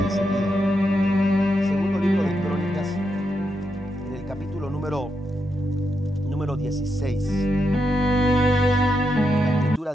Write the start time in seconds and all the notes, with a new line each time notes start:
Already playing: A#2
0.08 G1 G3
2.01 G3
2.24 F3
2.95 G3
7.25 G3
7.74 B3
9.16 G#3
9.62 A3